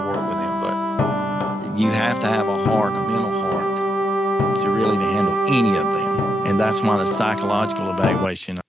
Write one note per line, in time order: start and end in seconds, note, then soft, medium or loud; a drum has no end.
0.00 7.86 G3 soft
0.00 0.15 D4 medium
0.14 1.01 E4 medium
0.14 frame drum soft
0.99 1.57 D4 medium
0.99 frame drum medium
1.41 frame drum soft
1.82 2.26 C4 medium
2.24 7.11 G4 medium
2.65 frame drum medium
3.52 frame drum soft
4.39 frame drum medium
4.83 frame drum medium
6.18 frame drum medium
7.11 8.06 E4 medium
7.11 frame drum soft
8.03 8.26 G3 soft
8.03 8.26 D4 medium
8.03 frame drum medium